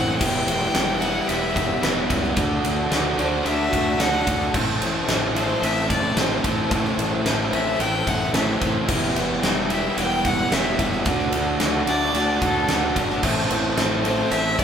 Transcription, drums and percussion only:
0.21 kick loud
0.21 crash loud
0.35 snare soft
0.48 ride medium
0.75 snare loud
0.75 ride loud
1.02 ride medium
1.29 ride loud
1.56 kick medium
1.56 ride medium
1.83 snare loud
1.83 ride loud
2.10 kick loud
2.10 ride medium
2.23 snare soft
2.37 kick loud
2.37 ride loud
2.65 ride medium
2.92 snare loud
2.92 ride loud
3.19 ride medium
3.46 ride medium
3.73 kick medium
3.73 ride medium
4.00 snare loud
4.00 ride loud
4.27 kick loud
4.27 ride medium
4.41 snare soft
4.54 kick loud
4.54 crash loud
4.82 ride medium
5.09 snare loud
5.09 ride loud
5.36 ride medium
5.63 ride loud
5.90 kick medium
5.90 ride medium
6.17 snare loud
6.17 ride loud
6.44 kick medium
6.44 ride medium
6.71 kick loud
6.71 ride loud
6.85 snare soft
6.99 ride medium
7.26 snare loud
7.26 ride loud
7.53 ride medium
7.80 ride loud
8.07 kick loud
8.07 ride medium
8.34 snare loud
8.34 ride loud
8.62 kick loud
8.62 ride medium
8.88 kick loud
8.88 crash loud
9.03 snare soft
9.16 ride medium
9.43 snare loud
9.43 ride loud
9.70 ride medium
9.98 ride loud
10.25 kick loud
10.25 ride medium
10.52 snare loud
10.52 ride loud
10.79 kick loud
10.79 ride medium
10.92 snare soft
11.06 kick loud
11.06 ride loud
11.19 snare soft
11.33 ride medium
11.60 snare loud
11.60 ride loud
11.87 ride medium
12.15 ride loud
12.42 kick medium
12.42 ride medium
12.69 snare loud
12.69 ride loud
12.96 kick loud
12.96 ride medium
13.10 snare soft
13.23 kick loud
13.23 crash loud
13.37 snare soft
13.51 ride medium
13.78 snare loud
13.78 ride loud
14.05 ride medium
14.32 ride loud
14.59 kick loud
14.59 ride medium

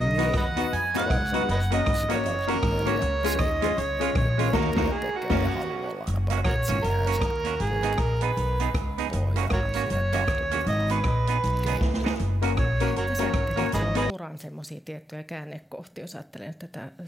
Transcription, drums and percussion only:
0.19 closed hi-hat medium
0.34 kick loud
0.34 cross-stick loud
0.34 closed hi-hat medium
0.57 closed hi-hat loud
0.73 closed hi-hat medium
0.96 closed hi-hat medium
1.10 kick loud
1.10 cross-stick loud
1.10 closed hi-hat medium
1.34 closed hi-hat medium
1.49 closed hi-hat medium
1.72 closed hi-hat loud
1.86 kick loud
1.86 cross-stick loud
1.86 closed hi-hat medium
2.10 closed hi-hat loud
2.26 closed hi-hat medium
2.48 closed hi-hat medium
2.63 kick loud
2.63 cross-stick loud
2.63 closed hi-hat medium
2.86 closed hi-hat medium
3.01 closed hi-hat medium
3.24 closed hi-hat loud
3.39 kick loud
3.39 cross-stick loud
3.39 closed hi-hat medium
3.62 closed hi-hat loud
3.78 closed hi-hat medium
4.01 closed hi-hat medium
4.15 kick loud
4.15 cross-stick loud
4.15 closed hi-hat medium
4.39 closed hi-hat medium
4.53 kick loud
4.53 snare loud
4.53 crash medium
4.76 kick loud
4.76 snare loud
5.30 kick loud
5.30 snare loud
5.30 crash medium
6.07 closed hi-hat medium
6.30 closed hi-hat loud
6.45 kick loud
6.45 cross-stick loud
6.45 closed hi-hat medium
6.68 closed hi-hat loud
6.84 closed hi-hat medium
7.07 closed hi-hat medium
7.21 kick loud
7.21 cross-stick loud
7.21 closed hi-hat medium
7.45 closed hi-hat medium
7.60 closed hi-hat medium
7.83 closed hi-hat loud
7.98 kick loud
7.98 cross-stick loud
7.98 closed hi-hat medium
8.21 closed hi-hat loud
8.37 closed hi-hat medium
8.60 closed hi-hat medium
8.74 kick loud
8.74 cross-stick loud
8.74 closed hi-hat medium
8.98 closed hi-hat medium
9.13 closed hi-hat medium
9.36 closed hi-hat medium
9.50 kick loud
9.50 cross-stick loud
9.50 closed hi-hat medium
9.74 closed hi-hat loud
9.90 closed hi-hat medium
10.13 closed hi-hat medium
10.28 kick loud
10.28 cross-stick loud
10.28 closed hi-hat medium
10.51 closed hi-hat medium
10.66 closed hi-hat medium
10.89 closed hi-hat loud
11.04 kick loud
11.04 cross-stick loud
11.04 closed hi-hat medium
11.27 closed hi-hat loud
11.43 closed hi-hat medium
11.66 closed hi-hat medium
11.81 kick loud
11.81 snare medium
11.94 snare medium
12.06 snare medium
12.19 closed hi-hat medium
12.42 closed hi-hat medium
12.57 kick loud
12.57 cross-stick loud
12.57 closed hi-hat medium
12.80 closed hi-hat loud
12.96 closed hi-hat medium
13.19 closed hi-hat medium
13.34 kick loud
13.34 cross-stick loud
13.34 closed hi-hat medium
13.57 closed hi-hat medium
13.72 closed hi-hat medium
13.95 closed hi-hat loud

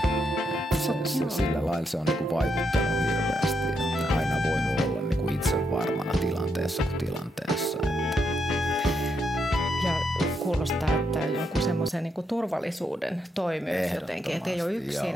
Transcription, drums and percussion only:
0.04 kick loud
0.04 closed hi-hat medium
0.38 closed hi-hat medium
0.72 kick medium
0.72 snare loud
0.72 closed hi-hat medium
0.72 tambourine medium
1.06 closed hi-hat medium
1.39 kick medium
1.39 closed hi-hat medium
1.73 closed hi-hat medium
2.07 snare loud
2.07 closed hi-hat medium
2.07 tambourine loud
2.40 kick medium
2.40 closed hi-hat medium
2.74 kick loud
2.74 closed hi-hat medium
3.08 closed hi-hat medium
3.42 snare loud
3.42 closed hi-hat medium
3.42 tambourine loud
3.76 closed hi-hat medium
4.10 kick medium
4.10 closed hi-hat medium
4.44 closed hi-hat medium
4.78 snare loud
4.78 closed hi-hat medium
4.78 tambourine loud
5.12 kick medium
5.12 closed hi-hat medium
5.46 kick loud
5.46 closed hi-hat medium
5.81 closed hi-hat medium
6.13 kick medium
6.13 snare loud
6.13 closed hi-hat medium
6.13 tambourine loud
6.48 closed hi-hat medium
6.81 kick medium
6.81 closed hi-hat medium
7.16 closed hi-hat medium
7.49 snare loud
7.49 closed hi-hat medium
7.49 tambourine loud
7.83 kick medium
7.83 closed hi-hat medium
8.17 kick loud
8.17 closed hi-hat medium
8.52 closed hi-hat medium
8.85 kick medium
8.85 snare medium
8.85 closed hi-hat medium
8.85 tambourine loud
9.19 closed hi-hat medium
9.52 kick medium
9.52 closed hi-hat medium
9.87 closed hi-hat medium
10.20 snare loud
10.20 closed hi-hat medium
10.20 tambourine loud
10.54 kick medium
10.54 closed hi-hat medium
10.88 kick loud
10.88 closed hi-hat medium
11.21 closed hi-hat medium
11.55 kick medium
11.55 snare loud
11.55 closed hi-hat medium
11.55 tambourine loud

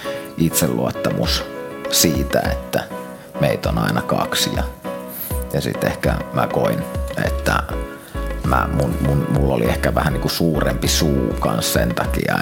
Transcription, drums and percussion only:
1.11 cross-stick medium
1.24 kick medium
1.40 cross-stick medium
1.85 cross-stick loud
2.15 kick medium
2.30 cross-stick medium
2.45 kick loud
3.50 cross-stick medium
3.64 kick medium
4.25 cross-stick medium
4.55 kick medium
5.31 kick medium
5.74 cross-stick medium
5.90 cross-stick medium
6.04 kick medium
6.20 cross-stick medium
6.50 cross-stick medium
6.65 cross-stick loud
6.95 kick medium
7.10 cross-stick medium
7.25 kick loud
8.30 cross-stick medium
8.44 kick medium
9.05 cross-stick loud
9.35 kick medium
10.70 cross-stick medium
10.84 kick medium
11.00 cross-stick medium
11.45 cross-stick medium
11.75 kick medium
11.90 cross-stick medium
12.05 kick loud

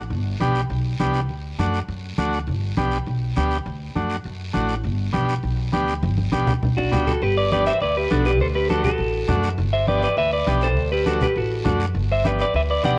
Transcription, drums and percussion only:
0.11 high conga soft
0.11 long guiro medium
0.40 high conga medium
0.40 short guiro medium
0.55 short guiro medium
0.70 high conga soft
0.70 long guiro medium
0.99 high conga medium
0.99 short guiro medium
1.14 short guiro medium
1.29 high conga soft
1.29 long guiro medium
1.59 high conga medium
1.59 short guiro medium
1.74 short guiro medium
1.89 high conga soft
1.89 long guiro medium
2.18 high conga medium
2.18 short guiro medium
2.33 short guiro medium
2.47 high conga soft
2.47 long guiro medium
2.77 high conga medium
2.77 short guiro medium
2.92 short guiro medium
3.06 high conga soft
3.06 long guiro medium
3.36 high conga medium
3.36 short guiro medium
3.51 short guiro medium
3.66 high conga soft
3.66 long guiro medium
3.96 high conga medium
3.96 short guiro medium
4.10 short guiro medium
4.24 high conga soft
4.24 long guiro medium
4.54 high conga medium
4.54 short guiro medium
4.69 short guiro medium
4.84 high conga soft
4.84 long guiro medium
5.14 high conga medium
5.14 short guiro medium
5.29 short guiro medium
5.43 high conga soft
5.43 long guiro medium
5.73 high conga medium
5.73 short guiro medium
5.88 short guiro medium
6.03 high conga medium
6.03 long guiro medium
6.18 high conga medium
6.32 high conga medium
6.32 short guiro medium
6.48 low conga medium
6.48 short guiro medium
6.63 low conga medium
6.63 long guiro medium
6.78 low conga medium
6.92 low conga medium
6.92 short guiro medium
7.07 low conga medium
7.07 short guiro medium
7.22 high conga soft
7.22 long guiro medium
7.51 high conga medium
7.51 short guiro medium
7.66 short guiro medium
7.80 high conga soft
7.80 long guiro medium
8.10 high conga medium
8.10 short guiro medium
8.25 short guiro medium
8.40 high conga soft
8.40 long guiro medium
8.69 high conga medium
8.69 short guiro medium
8.84 low conga medium
8.84 short guiro medium
8.98 high conga soft
8.98 long guiro medium
9.28 high conga medium
9.28 low conga medium
9.28 short guiro medium
9.43 short guiro medium
9.58 high conga soft
9.58 long guiro medium
9.87 high conga medium
9.87 short guiro medium
10.02 short guiro medium
10.17 high conga soft
10.17 long guiro medium
10.47 high conga medium
10.47 short guiro medium
10.61 short guiro medium
10.77 high conga soft
10.77 long guiro medium
11.06 high conga medium
11.06 short guiro medium
11.21 low conga medium
11.21 short guiro medium
11.36 high conga soft
11.36 long guiro medium
11.65 high conga medium
11.65 low conga medium
11.65 short guiro medium
11.80 short guiro medium
11.95 high conga soft
11.95 long guiro medium
12.24 high conga medium
12.24 short guiro medium
12.39 short guiro medium
12.54 high conga soft
12.54 long guiro medium
12.83 high conga medium
12.83 short guiro medium

